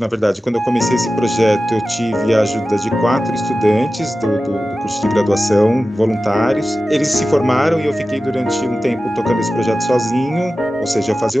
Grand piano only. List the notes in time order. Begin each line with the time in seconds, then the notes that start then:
0.80 A#2 F3 C#4 G#4 A#4
2.12 C#4 G#4 A#4
2.91 A#2 F3 C#4 G#4 C5
4.23 C#4 G#4 C#5
5.03 G#2 G#3 D#4 F4 G#4
6.35 D#4 F4 G#4
7.14 G#2 G#3 D#4 F4 G#4
8.46 D#4 F4 A#4
9.25 A#2 F3 C#4 G#4 A#4
10.57 C#4 G#4 A#4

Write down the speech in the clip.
na verdade, quando eu comecei esse projeto, eu tive a ajuda de quatro estudantes do, do, do, curso de graduação, voluntários. Eles se formaram e eu fiquei durante um tempo tocando esse projeto sozinho, ou seja, eu fazia